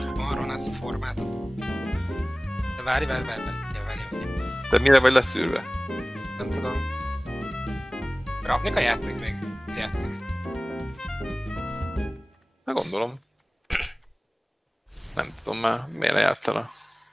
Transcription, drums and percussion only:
0.16 kick, snare, hi-hat pedal, ride
0.31 kick
0.41 kick, ride
0.66 kick, snare, hi-hat pedal, ride
0.82 ride
0.92 kick, ride
1.17 kick, snare, hi-hat pedal, ride
1.32 ride
1.58 snare
1.68 snare, hi-hat pedal
1.83 snare
1.93 kick, crash
2.08 snare
2.18 kick, hi-hat pedal, ride
2.34 ride
2.44 kick, ride
2.59 kick, crash
2.69 hi-hat pedal
2.94 kick, ride
3.10 snare
3.20 kick, hi-hat pedal, ride
3.35 ride
3.45 kick, ride
3.70 kick, hi-hat pedal, ride
3.96 kick, ride
4.12 snare
4.21 kick, hi-hat pedal, ride
4.37 kick, crash
4.72 kick, hi-hat pedal, ride
4.88 ride
4.98 kick, ride
5.23 kick, hi-hat pedal, ride
5.49 kick, ride
5.74 kick, hi-hat pedal, ride
5.89 ride
5.99 kick, ride
6.15 snare
6.24 kick, hi-hat pedal, ride
6.40 ride
6.50 kick
6.75 kick, hi-hat pedal, ride
6.91 ride
7.01 kick, ride
7.26 kick, hi-hat pedal, ride
7.41 snare, ride
7.51 kick, ride
7.66 snare, ride
7.77 hi-hat pedal
7.92 ride
8.02 kick, ride
8.26 kick, hi-hat pedal, ride
8.42 snare, ride
8.52 kick, ride
8.77 kick, hi-hat pedal, ride
8.92 ride
9.02 kick, ride
9.27 kick, hi-hat pedal, ride
9.42 snare, ride
9.67 snare
9.78 snare, hi-hat pedal
9.93 kick, crash
10.04 kick
10.19 ride
10.29 kick, hi-hat pedal, ride
10.44 ride
10.54 kick, ride
10.79 kick, hi-hat pedal, ride
10.94 ride
11.05 kick, ride
11.30 kick, hi-hat pedal, ride
11.46 snare, ride
11.56 floor tom
11.81 floor tom, hi-hat pedal
11.96 kick, snare, crash

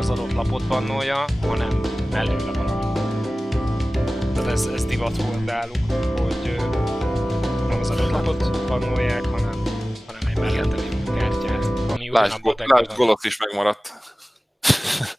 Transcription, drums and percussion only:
0.02 kick, ride
0.16 hi-hat pedal, ride
0.31 kick, ride
0.45 hi-hat pedal
0.60 snare, ride
0.72 snare, hi-hat pedal, ride
0.87 ride
1.00 hi-hat pedal
1.15 ride
1.28 kick, hi-hat pedal, ride
1.43 snare, ride
1.57 kick, snare, hi-hat pedal
1.71 kick, ride
1.84 snare, hi-hat pedal, ride
1.98 kick, ride
2.11 hi-hat pedal
2.26 kick, ride
2.39 hi-hat pedal, ride
2.54 kick, ride
2.67 hi-hat pedal
2.82 ride
2.96 snare, hi-hat pedal, ride
3.11 ride
3.24 hi-hat pedal
3.38 ride
3.52 kick, hi-hat pedal, ride
3.67 ride
3.80 kick, snare, hi-hat pedal
3.94 kick, ride
4.07 snare, hi-hat pedal, ride
4.21 kick, snare, ride
4.35 hi-hat pedal
4.50 kick, ride
4.63 hi-hat pedal, ride
4.78 kick, ride
4.92 hi-hat pedal
5.06 ride
5.19 snare, hi-hat pedal, ride
5.34 ride
5.48 hi-hat pedal
5.62 ride
5.75 kick, hi-hat pedal, ride
5.90 snare, ride
6.03 kick, hi-hat pedal
6.18 kick, ride
6.31 snare, hi-hat pedal, ride
6.45 kick, snare, ride
6.59 hi-hat pedal
6.73 kick, ride
6.87 hi-hat pedal, ride
7.01 kick, ride
7.15 hi-hat pedal
7.30 snare, ride
7.43 snare, hi-hat pedal, ride
7.59 ride
7.72 hi-hat pedal
7.86 ride
7.98 kick, hi-hat pedal, ride
8.13 snare, ride
8.26 kick, snare, hi-hat pedal
8.40 kick, ride
8.54 snare, hi-hat pedal, ride
8.68 kick, ride
8.81 hi-hat pedal
8.96 kick, ride
9.09 hi-hat pedal, ride
9.24 kick, ride
9.38 hi-hat pedal
9.53 ride
9.66 snare, hi-hat pedal, ride
9.81 ride
9.95 hi-hat pedal
10.09 ride
10.22 kick, hi-hat pedal, ride
10.36 ride
10.50 kick, snare, hi-hat pedal
10.64 kick, ride
10.78 snare, hi-hat pedal, ride
10.92 kick, snare, ride
11.05 hi-hat pedal
11.20 kick, ride
11.34 hi-hat pedal, ride
11.48 kick, ride
11.62 hi-hat pedal
11.77 snare, ride
11.89 snare, hi-hat pedal, ride

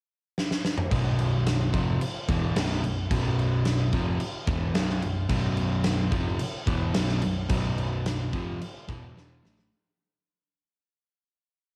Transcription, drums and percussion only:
0.38 snare
0.51 snare
0.65 snare
0.78 mid tom
0.91 kick, crash
1.19 crash
1.46 snare, crash
1.74 kick, crash
2.01 crash
2.29 kick, crash
2.56 snare, crash
2.84 crash
3.11 kick, crash
3.39 crash
3.65 snare, crash
3.93 kick, crash
4.20 crash
4.47 kick, crash
4.75 snare, crash
4.90 snare
5.02 crash
5.29 kick, crash
5.57 crash
5.84 snare, crash
6.12 kick, crash
6.39 crash
6.67 kick, crash
6.94 snare, crash
7.09 snare
7.22 crash
7.49 kick, crash
7.78 crash
8.06 snare, crash
8.33 kick, crash
8.62 crash
8.89 kick, crash
9.17 snare
9.45 snare
9.59 snare

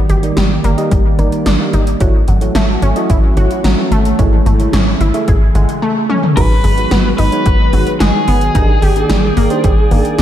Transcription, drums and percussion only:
0.09 closed hi-hat
0.23 closed hi-hat
0.37 snare, closed hi-hat
0.64 closed hi-hat
0.78 closed hi-hat
0.91 kick, closed hi-hat
1.19 closed hi-hat
1.32 closed hi-hat
1.46 snare, closed hi-hat
1.73 closed hi-hat
1.87 closed hi-hat
2.00 kick, closed hi-hat
2.28 closed hi-hat
2.41 closed hi-hat
2.55 snare, closed hi-hat
2.82 closed hi-hat
2.96 closed hi-hat
3.10 kick, closed hi-hat
3.37 closed hi-hat
3.51 closed hi-hat
3.64 snare, closed hi-hat
3.92 closed hi-hat
4.05 closed hi-hat
4.19 kick, closed hi-hat
4.46 closed hi-hat
4.60 closed hi-hat
4.73 snare, closed hi-hat
5.01 closed hi-hat
5.14 closed hi-hat
5.28 kick, closed hi-hat
5.55 closed hi-hat
5.69 closed hi-hat
6.09 high tom
6.23 mid tom
6.37 kick, closed hi-hat, crash
6.64 open hi-hat
6.78 closed hi-hat
6.91 snare, closed hi-hat
7.18 open hi-hat
7.32 closed hi-hat
7.46 kick, closed hi-hat
7.73 open hi-hat
7.87 closed hi-hat
8.00 snare, closed hi-hat
8.28 open hi-hat
8.41 closed hi-hat
8.55 kick, closed hi-hat
8.82 open hi-hat
8.96 closed hi-hat
9.10 snare, closed hi-hat
9.37 open hi-hat
9.50 closed hi-hat
9.64 kick, closed hi-hat
9.91 open hi-hat
10.05 closed hi-hat
10.19 snare, closed hi-hat

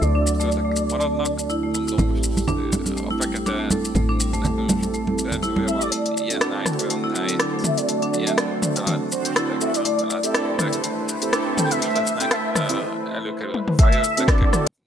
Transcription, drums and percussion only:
0.02 shaker
0.27 shaker
0.40 shaker
0.52 shaker
0.76 shaker
0.90 shaker
1.01 shaker
1.25 shaker
1.39 shaker
1.50 shaker
1.74 shaker
1.88 shaker
1.98 muted conga, high conga, low conga, shaker
2.23 shaker
2.37 muted conga, high conga, shaker
2.48 low conga, shaker
2.72 muted conga, high conga, shaker
2.86 high conga, shaker
2.97 shaker
3.10 muted conga
3.22 shaker
3.35 shaker
3.46 muted conga, shaker
3.71 high conga, shaker
3.85 shaker
3.95 muted conga, high conga, low conga, shaker
4.20 shaker
4.33 muted conga, high conga, shaker
4.45 low conga, shaker
4.69 muted conga, high conga, low conga, shaker
4.82 high conga, shaker
4.94 shaker
5.07 muted conga, high conga
5.18 shaker
5.32 low conga, shaker
5.43 muted conga, shaker
5.56 high conga
5.68 shaker
5.81 shaker
5.92 closed hi-hat, shaker
6.06 closed hi-hat
6.17 shaker
6.30 closed hi-hat, shaker
6.41 cross-stick, closed hi-hat, shaker
6.66 cross-stick, mid tom, shaker
6.79 closed hi-hat, shaker
6.90 closed hi-hat, shaker
7.15 shaker
7.29 closed hi-hat, shaker
7.40 cross-stick, closed hi-hat, shaker
7.64 mid tom, shaker
7.78 closed hi-hat, shaker
7.89 closed hi-hat, shaker
8.02 closed hi-hat
8.14 shaker
8.27 closed hi-hat, shaker
8.38 cross-stick, closed hi-hat, shaker
8.62 mid tom, shaker
8.76 closed hi-hat, shaker
8.87 closed hi-hat, mid tom, shaker
9.12 shaker
9.25 closed hi-hat, shaker
9.36 cross-stick, closed hi-hat, shaker
9.61 shaker
9.74 closed hi-hat, shaker
9.85 closed hi-hat, shaker
9.99 closed hi-hat
10.10 shaker
10.23 closed hi-hat, shaker
10.34 cross-stick, closed hi-hat, shaker
10.59 cross-stick, mid tom, shaker
10.73 closed hi-hat, shaker
10.84 closed hi-hat, shaker
11.09 shaker
11.22 closed hi-hat, shaker
11.33 cross-stick, closed hi-hat, shaker
11.58 mid tom, shaker
11.71 closed hi-hat, shaker
11.82 closed hi-hat, shaker
11.96 closed hi-hat
12.07 shaker
12.20 closed hi-hat, shaker
12.31 cross-stick, closed hi-hat, shaker
12.55 cross-stick, mid tom, shaker
12.69 closed hi-hat, shaker
13.54 high tom
13.68 mid tom
13.79 kick, closed hi-hat, shaker
13.92 closed hi-hat
14.04 shaker
14.17 closed hi-hat, shaker
14.28 kick, cross-stick, closed hi-hat, shaker
14.42 kick
14.53 cross-stick, mid tom, shaker

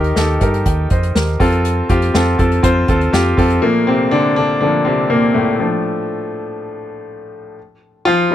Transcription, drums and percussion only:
0.04 closed hi-hat
0.16 snare
0.41 kick, closed hi-hat
0.54 closed hi-hat
0.66 kick, closed hi-hat
0.90 kick, closed hi-hat
1.03 closed hi-hat
1.16 snare
1.27 closed hi-hat
1.40 kick, open hi-hat
1.52 closed hi-hat
1.65 closed hi-hat
1.89 kick, closed hi-hat
2.02 closed hi-hat
2.15 snare
2.39 kick, closed hi-hat
2.52 closed hi-hat
2.64 kick, closed hi-hat
2.88 kick, closed hi-hat
3.01 closed hi-hat
3.14 snare
3.26 closed hi-hat
3.38 kick, open hi-hat
3.50 closed hi-hat

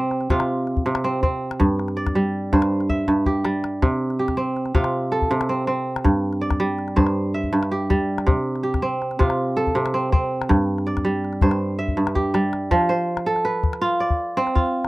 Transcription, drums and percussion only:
0.11 calabash click
0.21 calabash click
0.30 calabash thump
0.40 calabash click
0.67 calabash click
0.77 calabash thump
0.86 calabash click
0.95 calabash click
1.23 calabash thump, calabash click
1.51 calabash click
1.61 calabash thump, calabash click
1.79 calabash click
1.88 calabash click
2.07 calabash thump, calabash click
2.16 calabash click
2.53 calabash thump
2.62 calabash click
2.81 calabash click
2.90 calabash thump
3.08 calabash thump
3.26 calabash thump
3.45 calabash click
3.64 calabash click
3.83 calabash thump, calabash click
4.10 calabash click
4.28 calabash thump, calabash click
4.56 calabash click
4.66 calabash click
4.75 calabash thump
4.84 calabash click
5.12 calabash click
5.22 calabash thump
5.31 calabash click
5.41 calabash click
5.68 calabash click
5.96 calabash click
6.05 calabash thump, calabash click
6.33 calabash click
6.51 calabash thump, calabash click
6.78 calabash click
6.88 calabash click
6.98 calabash thump
7.07 calabash click
7.35 calabash click
7.44 calabash thump
7.54 calabash click
7.63 calabash click
7.90 calabash thump, calabash click
8.18 calabash click
8.28 calabash thump, calabash click
8.56 calabash click
8.74 calabash thump, calabash click
9.02 calabash click
9.11 calabash click
9.21 calabash thump
9.30 calabash click
9.58 calabash click
9.67 calabash thump
9.76 calabash click
9.86 calabash click
10.13 calabash thump
10.42 calabash click
10.51 calabash thump, calabash click
10.78 calabash click
10.88 calabash click
10.97 calabash thump, calabash click
11.06 calabash click
11.24 calabash click
11.33 calabash click
11.41 calabash thump
11.51 calabash click
11.88 calabash thump
12.07 calabash click
12.16 calabash thump
12.35 calabash click
12.53 calabash click
12.71 calabash thump, calabash click
12.81 calabash click
13.17 calabash click
13.36 calabash click
13.45 calabash click
13.63 calabash thump
13.73 calabash click
14.10 calabash thump
14.38 calabash click
14.47 calabash click
14.56 calabash thump
14.66 calabash click
14.85 calabash click

